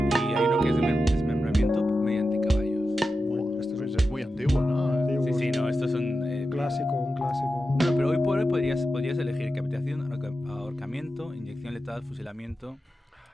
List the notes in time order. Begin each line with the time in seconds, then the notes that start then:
Already playing: C#3 C4 F4 F#4 D#5
0.11 G#4, muted fretless electric bass stroke, closed hi-hat
0.15 cross-stick
0.36 A#4
0.58 D#2 G#4
0.83 F4
1.07 kick, closed hi-hat
1.53 G#3 D#4, kick, closed hi-hat
1.59 F#4 C5
1.69 C#5
2.50 kick, closed hi-hat
2.98 closed hi-hat
3.02 cross-stick
3.99 kick, closed hi-hat
4.46 C#3 C4, kick, closed hi-hat
4.52 F4 D#5
5.54 closed hi-hat
6.64 F5
7.21 G#5
7.69 C#3
7.75 C4
7.80 F4, snare
7.88 D#5